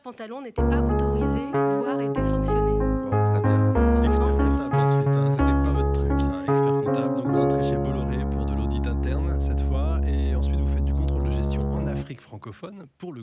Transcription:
0.58 1.37 C#2 medium
0.58 0.85 A#3 medium
0.89 1.17 G#4 medium
1.21 1.49 C#4 medium
1.53 1.80 C#3 medium
1.53 2.08 G#4 medium
1.86 2.12 C#3 medium
2.16 2.95 G#1 medium
2.16 2.44 C4 medium
2.48 2.76 G#4 medium
2.80 3.08 C4 medium
3.12 3.38 G#2 medium
3.12 3.39 G#4 medium
3.44 3.70 G#2 medium
3.44 3.71 C4 medium
3.75 4.55 C#2 loud
3.75 4.03 A#3 medium
4.06 4.35 G#4 medium
4.39 4.67 C#4 medium
4.71 5.00 C#3 medium
4.71 5.29 G#4 medium
5.06 5.34 C#3 medium
5.39 6.29 C#2 medium
5.39 5.69 C#4 medium
5.74 6.06 G#4 medium
6.10 6.43 C#4 medium
6.48 6.80 C#3 medium
6.48 6.81 G#4 medium
6.86 7.19 C#3 medium
6.86 7.20 C4 medium
7.25 12.01 C#2 medium
7.25 11.99 C#4 soft
7.29 12.04 F4 soft
7.29 12.08 G#4 soft
7.37 12.12 C#5 soft

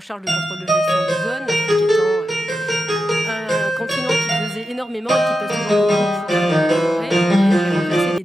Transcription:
0.27 0.52 F5 medium
0.68 0.87 D#5 medium
0.88 1.07 C#5 medium
1.08 1.33 C5 medium
1.48 1.68 A#4 medium
1.68 1.88 G#4 medium
1.89 2.14 A4 medium
2.29 2.48 A#4 medium
2.48 2.68 C5 medium
2.68 2.88 A#4 medium
2.88 3.08 G#4 medium
3.09 3.34 A#4 medium
3.49 3.74 C5 medium
3.89 4.09 C#5 medium
4.09 4.29 A#4 medium
4.29 5.07 F5 medium
5.09 5.34 C4 medium
5.09 5.86 D#5 medium
5.50 5.69 A#3 medium
5.69 5.88 G#3 medium
5.89 6.14 G3 medium
5.89 6.14 D#5 medium
6.29 6.48 F3 medium
6.29 6.54 D5 medium
6.50 6.69 D#3 medium
6.69 6.94 E3 medium
6.69 6.95 C5 medium
7.11 7.30 F3 medium
7.11 7.35 A#4 medium
7.30 7.50 G3 medium
7.51 7.70 F3 medium
7.51 7.75 C5 medium
7.71 7.90 D#3 medium
7.91 8.16 F3 medium
7.91 8.16 D5 medium

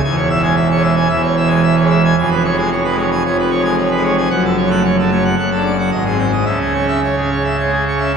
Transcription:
0.04 1.07 E1 loud
0.04 1.07 E2 loud
0.04 0.16 G#5 loud
0.16 0.28 C#5 medium
0.30 0.42 E5 medium
0.39 0.55 G#3 medium
0.43 0.55 G#5 medium
0.56 0.68 E5 loud
0.71 0.91 G#3 medium
0.71 0.82 C#5 medium
0.83 0.95 E5 medium
0.96 1.08 G#5 medium
1.09 2.13 E1 medium
1.09 2.13 E2 loud
1.09 1.21 E5 loud
1.22 1.35 C#5 medium
1.37 1.49 E5 medium
1.44 1.61 G#3 medium
1.49 1.61 G#5 loud
1.63 1.75 E5 loud
1.76 1.88 C#5 medium
1.81 1.97 G#3 medium
1.90 2.02 E5 loud
2.04 2.15 G#5 medium
2.18 3.23 F1 loud
2.18 3.23 F2 loud
2.18 2.30 G#5 loud
2.31 2.42 B4 medium
2.44 2.56 C#5 loud
2.53 2.69 G#3 medium
2.58 2.69 G#5 loud
2.72 2.83 C#5 loud
2.84 2.96 B4 medium
2.89 3.05 G#3 medium
2.98 3.09 C#5 medium
3.11 3.23 G#5 medium
3.25 4.28 F1 medium
3.25 4.28 F2 loud
3.25 3.36 C#5 medium
3.39 3.50 B4 medium
3.50 3.62 C#5 medium
3.59 3.75 G#3 medium
3.64 3.76 G#5 medium
3.78 3.89 C#5 medium
3.91 4.02 B4 medium
3.96 4.11 G#3 medium
4.04 4.16 C#5 medium
4.17 4.29 G#5 medium
4.30 5.34 F#1 loud
4.30 5.34 F#2 loud
4.30 4.42 F#5 loud
4.45 4.56 A4 medium
4.57 4.69 C#5 medium
4.67 4.82 A3 medium
4.67 4.82 F#5 medium
4.84 4.96 C#5 medium
4.99 5.18 A3 medium
4.99 5.10 A4 medium
5.11 5.23 C#5 medium
5.24 5.35 F#5 medium
5.37 5.90 F#1 medium
5.37 5.90 F#2 medium
5.37 5.49 F#5 loud
5.51 5.63 A4 medium
5.55 5.72 D4 medium
5.65 5.77 D5 medium
5.78 5.90 F#5 medium
5.91 6.45 G#1 medium
5.91 6.45 G#2 medium
5.91 6.04 D#5 loud
6.05 6.25 C4 medium
6.05 6.18 G#4 medium
6.18 6.31 C5 medium
6.32 6.44 D#5 medium
6.46 8.17 C#2 medium
6.46 8.17 C#3 medium
6.46 6.59 E5 medium
6.61 6.73 G#4 medium
6.73 6.86 C#5 medium
6.83 7.00 C#4 medium
6.88 7.01 E5 medium
7.03 7.15 C#5 medium
7.17 7.29 G#4 medium
7.21 7.38 C#4 medium
7.31 7.43 C#5 medium
7.44 7.56 E5 medium
7.59 7.75 G#3 medium
7.59 7.71 C#5 medium
7.72 7.84 G#4 medium
7.87 7.99 C#5 medium
7.96 8.12 C#4 medium
8.00 8.12 E5 medium
8.13 8.17 C#5 medium

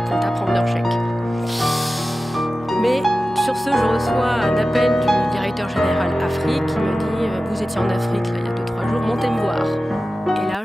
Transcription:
0.00 0.44 A#1 medium
0.00 0.45 A#2 medium
0.00 0.46 F3 medium
0.00 0.44 D#5 medium
0.00 0.50 G#5 medium
0.00 0.50 A#5 medium
0.11 0.47 D#4 medium
0.11 0.45 F5 medium
0.47 1.55 A#1 medium
0.47 1.56 A#2 medium
0.47 1.56 D5 medium
0.47 0.85 F5 medium
0.84 1.57 F3 soft
0.84 1.62 A#5 medium
1.23 1.59 A#3 soft
1.59 3.69 D#1 medium
1.59 3.69 D#2 medium
1.59 2.67 F#5 medium
1.59 2.33 D6 medium
1.97 3.36 A#2 soft
2.34 3.70 D#3 medium
2.34 2.67 D6 medium
2.68 3.71 F#3 medium
2.68 3.02 A#5 medium
3.04 3.36 G#5 medium
3.38 3.70 G#5 medium
3.72 5.72 D#1 medium
3.72 5.72 D#2 medium
3.72 4.71 B4 medium
3.72 4.08 G#5 medium
4.07 5.39 B2 medium
4.07 4.42 F5 medium
4.41 5.72 D#3 medium
4.41 4.73 D#5 medium
4.73 5.72 B3 medium
4.73 5.10 D#5 medium
5.08 5.78 G#5 medium
5.76 7.73 F1 medium
5.76 7.73 F2 medium
5.76 9.16 A4 medium
5.76 9.15 D#5 medium
6.09 7.39 C3 medium
6.43 7.73 D#3 medium
6.76 7.74 A3 medium
7.76 8.79 A#1 medium
7.76 8.79 A#2 medium
8.11 8.81 F3 medium
8.45 8.81 A#3 medium
8.81 9.86 D#1 medium
8.81 9.86 D#2 medium
9.18 9.88 A#2 soft
9.18 9.36 G5 medium
9.37 9.54 D#5 medium
9.55 9.89 D#3 soft
9.55 9.88 C#5 medium
9.90 10.55 G#1 soft
9.90 10.55 G#2 medium
10.26 10.55 D#4 soft
10.26 10.55 F#4 medium
10.26 10.55 F#5 medium

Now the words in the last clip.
compta prendre leur chèque. Mais sur ce, je reçois un appel du directeur général Afrique qui me dit, vous étiez en Afrique là, il y a deux, trois jours, montez me voir. Et là,